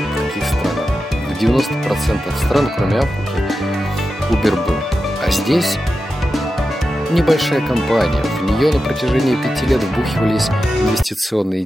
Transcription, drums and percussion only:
0.17 ride
0.41 ride
0.51 kick, snare
0.64 snare, ride
0.88 kick, ride
1.11 kick, ride
1.35 ride
1.47 kick
1.59 snare, ride
1.83 ride
2.06 kick, ride
2.30 ride
2.42 kick, snare
2.55 snare
2.79 mid tom
2.90 floor tom
3.02 kick, ride
3.26 ride
3.37 kick
3.50 snare, ride
3.74 ride
3.97 ride
4.22 ride
4.32 kick
4.45 snare, ride
4.68 kick, ride
4.92 kick, ride
5.04 snare
5.16 ride
5.27 kick
5.38 snare, ride
5.63 ride
5.87 kick, ride
6.10 ride
6.22 kick
6.34 snare, ride
6.58 kick, ride
6.70 snare
6.81 kick, ride
7.06 ride
7.18 kick
7.30 snare, ride
7.53 ride
7.76 ride
8.01 ride
8.13 kick
8.24 snare, ride
8.48 kick, ride
8.72 kick, ride
8.96 ride
9.08 kick
9.20 snare, ride
9.43 ride
9.67 kick, snare
9.79 snare
10.04 high tom
10.15 mid tom
10.39 floor tom
10.51 floor tom
10.63 kick, crash
10.75 snare
10.88 snare, ride

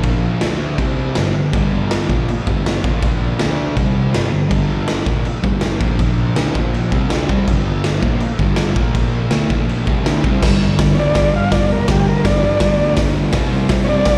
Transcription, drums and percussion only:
0.03 kick, crash
0.41 snare, crash
0.78 kick, crash
1.15 snare, crash
1.53 kick, crash
1.91 snare, crash
2.10 kick
2.29 crash
2.47 kick
2.66 snare, crash
2.84 kick
3.03 kick, crash
3.39 snare, crash
3.77 kick, crash
4.14 snare, crash
4.51 kick, crash
4.88 snare, crash
5.06 kick
5.25 crash
5.44 kick
5.61 snare, crash
5.81 kick
5.99 kick, crash
6.36 snare, crash
6.55 kick
6.74 crash
6.92 kick
7.10 snare, crash
7.29 kick
7.48 kick, crash
7.84 snare, crash
8.03 kick
8.20 crash
8.39 kick
8.56 snare, crash
8.76 kick
8.95 kick, crash
9.31 snare, crash
9.50 kick
9.69 crash
9.87 kick
10.06 snare, crash
10.24 kick
10.43 kick, snare, crash
10.79 kick, snare, open hi-hat
11.15 kick, snare, open hi-hat
11.52 kick, snare, open hi-hat
11.88 kick, snare, open hi-hat
12.25 kick, snare, open hi-hat
12.60 kick, snare, open hi-hat
12.97 kick, snare, open hi-hat
13.33 kick, snare, open hi-hat
13.69 kick, snare, open hi-hat
14.05 kick, snare, open hi-hat

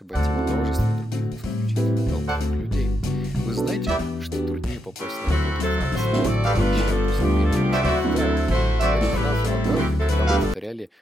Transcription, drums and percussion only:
0.15 open hi-hat
0.47 closed hi-hat
0.79 open hi-hat
1.11 closed hi-hat
1.31 open hi-hat
1.43 open hi-hat
1.76 closed hi-hat
1.96 open hi-hat
2.08 open hi-hat
2.40 closed hi-hat
2.72 open hi-hat
3.03 closed hi-hat
3.24 open hi-hat
3.35 open hi-hat
3.67 closed hi-hat
3.87 snare, open hi-hat
3.99 open hi-hat
4.32 closed hi-hat
4.63 kick, open hi-hat, crash
4.96 closed hi-hat
5.16 open hi-hat
5.28 open hi-hat
5.60 closed hi-hat
5.80 open hi-hat
5.92 open hi-hat
6.13 snare
6.24 closed hi-hat
6.44 open hi-hat
6.55 open hi-hat
6.76 snare
6.87 closed hi-hat
7.08 open hi-hat
7.20 open hi-hat
7.52 closed hi-hat
7.73 open hi-hat
7.84 open hi-hat
8.16 closed hi-hat
8.37 open hi-hat
8.48 open hi-hat
8.80 closed hi-hat
9.01 snare, open hi-hat
9.12 open hi-hat
9.44 closed hi-hat
9.64 open hi-hat
9.76 open hi-hat
10.08 closed hi-hat
10.29 open hi-hat
10.41 open hi-hat

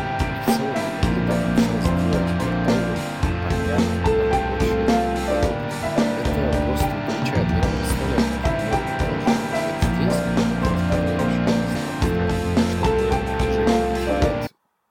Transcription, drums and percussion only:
0.19 kick, hi-hat pedal, open hi-hat
0.48 snare, hi-hat pedal, open hi-hat
0.75 snare, hi-hat pedal, open hi-hat
1.03 kick, hi-hat pedal, open hi-hat
1.30 hi-hat pedal, open hi-hat
1.58 snare, hi-hat pedal, open hi-hat
1.85 kick, hi-hat pedal, open hi-hat
1.99 open hi-hat
2.13 kick, hi-hat pedal, open hi-hat
2.27 hi-hat pedal
2.40 hi-hat pedal, open hi-hat
2.68 snare, hi-hat pedal, open hi-hat
2.96 hi-hat pedal, open hi-hat
3.23 kick, hi-hat pedal, open hi-hat
3.50 kick, hi-hat pedal, open hi-hat
3.65 open hi-hat
3.78 snare, hi-hat pedal, open hi-hat
3.92 hi-hat pedal
4.06 kick, hi-hat pedal, open hi-hat
4.33 kick, hi-hat pedal, open hi-hat
4.60 kick, hi-hat pedal, open hi-hat
4.88 snare, hi-hat pedal, open hi-hat
5.16 hi-hat pedal, open hi-hat
5.43 kick, hi-hat pedal, open hi-hat
5.71 hi-hat pedal, open hi-hat
5.98 snare, hi-hat pedal, open hi-hat
6.25 kick, hi-hat pedal, open hi-hat
6.53 kick, hi-hat pedal, open hi-hat
6.80 kick, hi-hat pedal, open hi-hat
7.08 snare
7.22 high tom
7.35 mid tom
7.49 floor tom
7.63 kick, crash
7.90 kick, hi-hat pedal, open hi-hat
8.04 open hi-hat
8.18 snare, hi-hat pedal, open hi-hat
8.31 hi-hat pedal
8.45 kick, hi-hat pedal, open hi-hat
8.59 open hi-hat
8.73 kick, hi-hat pedal, open hi-hat
8.86 hi-hat pedal
8.99 kick, hi-hat pedal, open hi-hat
9.27 snare, hi-hat pedal, open hi-hat
9.55 snare, hi-hat pedal, open hi-hat
9.82 kick, hi-hat pedal, open hi-hat
10.10 hi-hat pedal, open hi-hat
10.37 snare, hi-hat pedal, open hi-hat
10.65 kick, hi-hat pedal, open hi-hat
10.79 open hi-hat
10.92 kick, hi-hat pedal, open hi-hat
11.06 hi-hat pedal
11.19 hi-hat pedal, open hi-hat
11.47 snare, hi-hat pedal, open hi-hat
11.75 snare, hi-hat pedal, open hi-hat
12.02 kick, hi-hat pedal, open hi-hat
12.29 kick, hi-hat pedal, open hi-hat
12.57 snare, hi-hat pedal, open hi-hat
12.84 kick, hi-hat pedal, open hi-hat
12.98 open hi-hat
13.12 kick, hi-hat pedal, open hi-hat
13.26 hi-hat pedal
13.39 kick, hi-hat pedal, open hi-hat
13.67 snare, hi-hat pedal, open hi-hat
13.95 hi-hat pedal, open hi-hat
14.22 kick, hi-hat pedal, open hi-hat

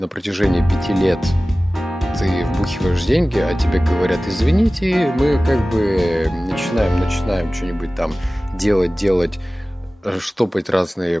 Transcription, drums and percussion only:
0.43 kick, closed hi-hat
0.70 closed hi-hat
0.96 closed hi-hat
1.23 snare, closed hi-hat
1.49 kick, closed hi-hat
1.75 closed hi-hat
2.01 kick, closed hi-hat
2.28 closed hi-hat
2.54 closed hi-hat
2.80 snare, closed hi-hat
3.06 kick, closed hi-hat
3.33 closed hi-hat
3.59 kick, closed hi-hat
3.86 closed hi-hat
4.13 closed hi-hat
4.39 snare, closed hi-hat
4.66 kick, closed hi-hat
4.93 closed hi-hat
5.19 kick, closed hi-hat
5.45 closed hi-hat
5.72 closed hi-hat
5.98 snare, closed hi-hat
6.24 kick, closed hi-hat
6.51 high tom
6.65 snare
6.78 kick, crash
8.10 snare
8.23 kick

